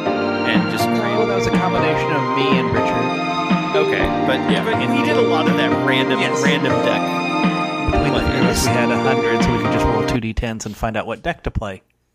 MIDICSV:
0, 0, Header, 1, 6, 480
1, 0, Start_track
1, 0, Tempo, 491803
1, 56, Time_signature, 4, 2, 24, 8
1, 9917, End_track
2, 0, Start_track
2, 0, Title_t, "Ambient pad"
2, 0, Program_c, 0, 92
2, 0, Note_on_c, 0, 77, 83
2, 0, Note_on_c, 0, 84, 78
2, 56, Note_on_c, 0, 62, 85
2, 350, Note_off_c, 0, 84, 0
2, 386, Note_on_c, 0, 82, 71
2, 944, Note_on_c, 0, 70, 73
2, 1736, Note_off_c, 0, 62, 0
2, 1739, Note_on_c, 0, 63, 74
2, 2128, Note_off_c, 0, 82, 0
2, 2130, Note_off_c, 0, 77, 0
2, 2174, Note_on_c, 0, 79, 63
2, 2175, Note_on_c, 0, 84, 79
2, 2695, Note_off_c, 0, 70, 0
2, 2957, Note_on_c, 0, 69, 62
2, 3113, Note_on_c, 0, 77, 71
2, 3177, Note_off_c, 0, 79, 0
2, 3892, Note_on_c, 0, 62, 81
2, 3896, Note_off_c, 0, 69, 0
2, 3898, Note_off_c, 0, 63, 0
2, 4190, Note_off_c, 0, 84, 0
2, 4229, Note_on_c, 0, 82, 86
2, 4707, Note_on_c, 0, 70, 80
2, 5574, Note_off_c, 0, 62, 0
2, 5576, Note_on_c, 0, 63, 86
2, 5969, Note_off_c, 0, 77, 0
2, 5970, Note_off_c, 0, 82, 0
2, 5974, Note_on_c, 0, 84, 67
2, 6015, Note_on_c, 0, 79, 83
2, 6538, Note_off_c, 0, 70, 0
2, 6736, Note_on_c, 0, 69, 69
2, 6959, Note_on_c, 0, 77, 67
2, 7017, Note_off_c, 0, 79, 0
2, 7734, Note_on_c, 0, 62, 71
2, 7736, Note_off_c, 0, 63, 0
2, 7737, Note_off_c, 0, 69, 0
2, 7930, Note_on_c, 0, 82, 71
2, 8028, Note_off_c, 0, 84, 0
2, 8892, Note_on_c, 0, 70, 76
2, 9415, Note_off_c, 0, 62, 0
2, 9415, Note_on_c, 0, 63, 85
2, 9808, Note_off_c, 0, 77, 0
2, 9810, Note_off_c, 0, 82, 0
2, 9834, Note_on_c, 0, 79, 75
2, 9855, Note_on_c, 0, 84, 68
2, 9917, Note_off_c, 0, 63, 0
2, 9917, Note_off_c, 0, 70, 0
2, 9917, Note_off_c, 0, 79, 0
2, 9917, Note_off_c, 0, 84, 0
2, 9917, End_track
3, 0, Start_track
3, 0, Title_t, "String section"
3, 0, Program_c, 1, 48
3, 55, Note_on_c, 1, 89, 78
3, 56, Note_on_c, 1, 70, 70
3, 56, Note_on_c, 1, 79, 64
3, 764, Note_off_c, 1, 70, 0
3, 768, Note_off_c, 1, 89, 0
3, 769, Note_off_c, 1, 79, 0
3, 775, Note_on_c, 1, 70, 73
3, 775, Note_on_c, 1, 86, 76
3, 776, Note_on_c, 1, 77, 63
3, 1726, Note_off_c, 1, 77, 0
3, 1726, Note_off_c, 1, 86, 0
3, 1736, Note_on_c, 1, 75, 64
3, 1736, Note_on_c, 1, 84, 79
3, 2676, Note_off_c, 1, 70, 0
3, 2686, Note_off_c, 1, 75, 0
3, 2686, Note_off_c, 1, 84, 0
3, 2694, Note_on_c, 1, 69, 73
3, 2695, Note_on_c, 1, 77, 68
3, 2695, Note_on_c, 1, 87, 83
3, 3883, Note_off_c, 1, 69, 0
3, 3883, Note_off_c, 1, 77, 0
3, 3883, Note_off_c, 1, 87, 0
3, 3896, Note_on_c, 1, 67, 70
3, 3897, Note_on_c, 1, 77, 64
3, 3897, Note_on_c, 1, 82, 77
3, 4605, Note_off_c, 1, 77, 0
3, 4609, Note_off_c, 1, 67, 0
3, 4609, Note_off_c, 1, 82, 0
3, 4616, Note_on_c, 1, 70, 69
3, 4616, Note_on_c, 1, 77, 66
3, 4616, Note_on_c, 1, 86, 79
3, 5562, Note_off_c, 1, 70, 0
3, 5566, Note_off_c, 1, 77, 0
3, 5566, Note_off_c, 1, 86, 0
3, 5574, Note_on_c, 1, 70, 71
3, 5574, Note_on_c, 1, 84, 78
3, 5575, Note_on_c, 1, 75, 66
3, 6525, Note_off_c, 1, 70, 0
3, 6525, Note_off_c, 1, 84, 0
3, 6526, Note_off_c, 1, 75, 0
3, 6535, Note_on_c, 1, 69, 74
3, 6535, Note_on_c, 1, 77, 66
3, 6535, Note_on_c, 1, 87, 83
3, 7723, Note_off_c, 1, 69, 0
3, 7723, Note_off_c, 1, 77, 0
3, 7723, Note_off_c, 1, 87, 0
3, 7735, Note_on_c, 1, 79, 64
3, 7735, Note_on_c, 1, 89, 76
3, 7736, Note_on_c, 1, 70, 70
3, 8444, Note_off_c, 1, 70, 0
3, 8448, Note_off_c, 1, 79, 0
3, 8448, Note_off_c, 1, 89, 0
3, 8455, Note_on_c, 1, 77, 67
3, 8456, Note_on_c, 1, 70, 76
3, 8456, Note_on_c, 1, 86, 81
3, 9406, Note_off_c, 1, 77, 0
3, 9406, Note_off_c, 1, 86, 0
3, 9417, Note_on_c, 1, 75, 66
3, 9417, Note_on_c, 1, 84, 79
3, 9917, Note_off_c, 1, 70, 0
3, 9917, Note_off_c, 1, 75, 0
3, 9917, Note_off_c, 1, 84, 0
3, 9917, End_track
4, 0, Start_track
4, 0, Title_t, "FM electric piano"
4, 0, Program_c, 2, 5
4, 1147, Note_on_c, 2, 70, 86
4, 1628, Note_off_c, 2, 70, 0
4, 2347, Note_on_c, 2, 67, 82
4, 2748, Note_off_c, 2, 67, 0
4, 3654, Note_on_c, 2, 67, 88
4, 3948, Note_off_c, 2, 67, 0
4, 4985, Note_on_c, 2, 70, 87
4, 5467, Note_off_c, 2, 70, 0
4, 6186, Note_on_c, 2, 70, 81
4, 6256, Note_off_c, 2, 70, 0
4, 6295, Note_on_c, 2, 70, 72
4, 6380, Note_off_c, 2, 70, 0
4, 6536, Note_on_c, 2, 74, 80
4, 6621, Note_off_c, 2, 74, 0
4, 6669, Note_on_c, 2, 74, 72
4, 6737, Note_off_c, 2, 74, 0
4, 8829, Note_on_c, 2, 70, 81
4, 9308, Note_off_c, 2, 70, 0
4, 9917, End_track
5, 0, Start_track
5, 0, Title_t, "Upright piano"
5, 0, Program_c, 3, 0
5, 56, Note_on_c, 3, 43, 72
5, 56, Note_on_c, 3, 58, 66
5, 56, Note_on_c, 3, 65, 63
5, 56, Note_on_c, 3, 67, 64
5, 56, Note_on_c, 3, 74, 77
5, 750, Note_off_c, 3, 43, 0
5, 750, Note_off_c, 3, 58, 0
5, 750, Note_off_c, 3, 65, 0
5, 750, Note_off_c, 3, 67, 0
5, 750, Note_off_c, 3, 74, 0
5, 774, Note_on_c, 3, 46, 72
5, 774, Note_on_c, 3, 62, 63
5, 774, Note_on_c, 3, 65, 65
5, 774, Note_on_c, 3, 70, 66
5, 774, Note_on_c, 3, 77, 77
5, 1709, Note_off_c, 3, 46, 0
5, 1709, Note_off_c, 3, 62, 0
5, 1709, Note_off_c, 3, 65, 0
5, 1709, Note_off_c, 3, 70, 0
5, 1709, Note_off_c, 3, 77, 0
5, 1735, Note_on_c, 3, 48, 72
5, 1735, Note_on_c, 3, 60, 68
5, 1735, Note_on_c, 3, 67, 65
5, 1735, Note_on_c, 3, 70, 66
5, 1735, Note_on_c, 3, 75, 80
5, 2669, Note_off_c, 3, 70, 0
5, 2669, Note_off_c, 3, 75, 0
5, 2670, Note_off_c, 3, 48, 0
5, 2670, Note_off_c, 3, 60, 0
5, 2670, Note_off_c, 3, 67, 0
5, 2696, Note_on_c, 3, 53, 72
5, 2696, Note_on_c, 3, 60, 64
5, 2696, Note_on_c, 3, 65, 65
5, 2696, Note_on_c, 3, 69, 67
5, 2696, Note_on_c, 3, 75, 79
5, 3870, Note_off_c, 3, 53, 0
5, 3870, Note_off_c, 3, 60, 0
5, 3870, Note_off_c, 3, 65, 0
5, 3870, Note_off_c, 3, 69, 0
5, 3870, Note_off_c, 3, 75, 0
5, 3896, Note_on_c, 3, 43, 73
5, 3896, Note_on_c, 3, 58, 62
5, 3896, Note_on_c, 3, 65, 65
5, 3896, Note_on_c, 3, 74, 80
5, 3897, Note_on_c, 3, 67, 64
5, 4590, Note_off_c, 3, 43, 0
5, 4590, Note_off_c, 3, 58, 0
5, 4590, Note_off_c, 3, 65, 0
5, 4590, Note_off_c, 3, 67, 0
5, 4590, Note_off_c, 3, 74, 0
5, 4615, Note_on_c, 3, 46, 74
5, 4615, Note_on_c, 3, 62, 66
5, 4615, Note_on_c, 3, 65, 64
5, 4615, Note_on_c, 3, 77, 81
5, 4616, Note_on_c, 3, 70, 67
5, 5549, Note_off_c, 3, 62, 0
5, 5549, Note_off_c, 3, 77, 0
5, 5550, Note_off_c, 3, 46, 0
5, 5550, Note_off_c, 3, 65, 0
5, 5550, Note_off_c, 3, 70, 0
5, 5575, Note_on_c, 3, 48, 72
5, 5575, Note_on_c, 3, 60, 68
5, 5575, Note_on_c, 3, 67, 68
5, 5575, Note_on_c, 3, 70, 67
5, 5576, Note_on_c, 3, 75, 81
5, 6510, Note_off_c, 3, 48, 0
5, 6510, Note_off_c, 3, 60, 0
5, 6510, Note_off_c, 3, 67, 0
5, 6510, Note_off_c, 3, 70, 0
5, 6510, Note_off_c, 3, 75, 0
5, 6536, Note_on_c, 3, 53, 70
5, 6536, Note_on_c, 3, 60, 67
5, 6536, Note_on_c, 3, 65, 66
5, 6536, Note_on_c, 3, 69, 66
5, 6536, Note_on_c, 3, 75, 80
5, 7710, Note_off_c, 3, 53, 0
5, 7710, Note_off_c, 3, 60, 0
5, 7710, Note_off_c, 3, 65, 0
5, 7710, Note_off_c, 3, 69, 0
5, 7710, Note_off_c, 3, 75, 0
5, 7736, Note_on_c, 3, 43, 72
5, 7736, Note_on_c, 3, 58, 65
5, 7736, Note_on_c, 3, 65, 63
5, 7736, Note_on_c, 3, 67, 64
5, 7736, Note_on_c, 3, 74, 79
5, 8430, Note_off_c, 3, 43, 0
5, 8430, Note_off_c, 3, 58, 0
5, 8430, Note_off_c, 3, 65, 0
5, 8430, Note_off_c, 3, 67, 0
5, 8430, Note_off_c, 3, 74, 0
5, 8455, Note_on_c, 3, 46, 71
5, 8455, Note_on_c, 3, 65, 66
5, 8455, Note_on_c, 3, 70, 67
5, 8456, Note_on_c, 3, 62, 65
5, 8456, Note_on_c, 3, 77, 80
5, 9390, Note_off_c, 3, 46, 0
5, 9390, Note_off_c, 3, 62, 0
5, 9390, Note_off_c, 3, 65, 0
5, 9390, Note_off_c, 3, 70, 0
5, 9390, Note_off_c, 3, 77, 0
5, 9415, Note_on_c, 3, 48, 72
5, 9415, Note_on_c, 3, 60, 66
5, 9415, Note_on_c, 3, 67, 66
5, 9415, Note_on_c, 3, 70, 68
5, 9415, Note_on_c, 3, 75, 79
5, 9917, Note_off_c, 3, 48, 0
5, 9917, Note_off_c, 3, 60, 0
5, 9917, Note_off_c, 3, 67, 0
5, 9917, Note_off_c, 3, 70, 0
5, 9917, Note_off_c, 3, 75, 0
5, 9917, End_track
6, 0, Start_track
6, 0, Title_t, "Drums"
6, 535, Note_on_c, 9, 38, 115
6, 633, Note_off_c, 9, 38, 0
6, 1496, Note_on_c, 9, 38, 116
6, 1594, Note_off_c, 9, 38, 0
6, 2457, Note_on_c, 9, 38, 115
6, 2555, Note_off_c, 9, 38, 0
6, 3417, Note_on_c, 9, 38, 117
6, 3515, Note_off_c, 9, 38, 0
6, 4377, Note_on_c, 9, 38, 109
6, 4475, Note_off_c, 9, 38, 0
6, 5338, Note_on_c, 9, 38, 117
6, 5435, Note_off_c, 9, 38, 0
6, 6296, Note_on_c, 9, 38, 106
6, 6394, Note_off_c, 9, 38, 0
6, 7256, Note_on_c, 9, 38, 111
6, 7354, Note_off_c, 9, 38, 0
6, 8217, Note_on_c, 9, 38, 105
6, 8314, Note_off_c, 9, 38, 0
6, 9176, Note_on_c, 9, 38, 105
6, 9274, Note_off_c, 9, 38, 0
6, 9917, End_track
0, 0, End_of_file